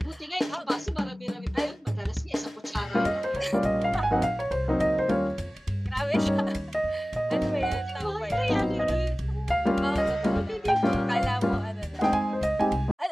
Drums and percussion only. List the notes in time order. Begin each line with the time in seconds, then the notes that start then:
0.01 kick
0.12 hi-hat pedal
0.41 snare
0.69 snare, hi-hat pedal
0.88 kick
0.99 high tom
1.28 hi-hat pedal, high tom
1.47 kick
1.58 snare
1.87 floor tom, hi-hat pedal
2.05 kick
2.17 kick
2.34 snare
2.46 snare, hi-hat pedal
2.64 snare
2.75 kick, crash
3.05 kick, hi-hat pedal, ride
3.23 ride
3.34 kick, ride
3.63 kick, hi-hat pedal, ride
3.81 ride
3.93 kick, ride
4.22 kick, hi-hat pedal, ride
4.40 ride
4.51 kick, ride
4.80 kick, hi-hat pedal, ride
4.98 kick
5.09 kick, ride
5.38 kick, hi-hat pedal, ride
5.56 ride
5.67 kick, ride
5.86 kick
5.97 kick, hi-hat pedal, ride
6.14 ride
6.26 kick, ride
6.55 kick, hi-hat pedal, ride
6.73 ride
6.84 kick
7.13 kick, hi-hat pedal, ride
7.31 ride
7.42 kick, snare, ride
7.61 kick
7.71 kick, hi-hat pedal, ride
7.89 ride
8.00 kick, ride
8.30 kick, hi-hat pedal, ride
8.48 ride
8.59 kick, ride
8.88 kick, hi-hat pedal, ride
9.07 ride
9.19 kick, ride
9.48 kick, hi-hat pedal, ride
9.66 ride
9.77 kick, ride
9.95 kick, crash
10.06 hi-hat pedal
10.24 ride
10.36 kick
10.65 kick, hi-hat pedal, ride
10.75 snare
10.84 snare
10.93 kick, ride
11.23 kick, hi-hat pedal, ride
11.41 ride
11.53 kick
11.83 kick, hi-hat pedal, ride
11.93 snare
12.01 snare, ride
12.12 kick, ride
12.42 kick, hi-hat pedal, ride
12.60 ride
12.71 kick, ride